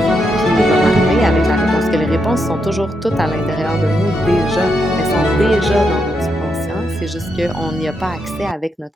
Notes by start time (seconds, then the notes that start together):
0.06 F#1 F#3 A3 D4 F#4 A4 F#5 D6
0.19 G#3 G#4 G#5
0.32 F#1 A3
0.43 F#1 A3 A4 A5
0.56 F#1 F#3 G#3 F#4 F#5
0.70 F#1 A3
0.82 F#1 A3
0.95 F#1 G#3
1.05 D2 D3 F#3 A3 D4 F#4 D5 F#6
1.19 E3 E4 E5
1.44 F#3 F#4 F#5
1.56 F#2 G#3 G#4 G#5
1.67 A3 A4 A5
1.93 D3 D4 D5
2.06 E2 C#3 E3 A3 C#4 E4 C#5 E6
2.59 E2 E3 G#3
3.10 A1 A2 C#3 A3 C#4 F#4 C#5
3.23 D3 D4 D5
3.36 E3 A3
3.49 E3 E4 E5
3.62 G#1 F#3 B3 E4 F#4 F#5
3.86 E3 B3 E4 E5
4.12 F#1 F#3 A3 D4 F#4 F#5 D6
4.25 G#3 G#4 G#5
4.38 A3 D4
4.51 A3 A4 A5
4.62 F#1 F#3 F#4 F#5
4.89 A3 D4
5.11 D2 D3 A3 D4 A4 D5 F#6
5.24 E3 E4 E5
5.38 F#3 D4
5.50 F#3 F#4 F#5
5.63 D2 G#3 B3 F#4 G#4 G#5 F#6
5.88 F#3 B3 F#4 F#5 G#6
6.14 E2 E3 C#4 E4 E5 A6
6.42 A3 C#4
6.67 E2 B3 E6 G#6
6.93 G#3 B3 G#6
7.19 F#1 F#2 A2 F#4 F#6
7.70 C#5
7.94 E1 E2 E4 E6
8.20 D2 D4 D5 D6
8.45 E1 E2 E4 E6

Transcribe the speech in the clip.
puis il va m'arriver avec la réponse, que les réponses sont toujours toutes à l'intérieur de nous déjà. Elles sont déjà dans notre subconscient, c'est juste qu'on n'y a pas accès avec notre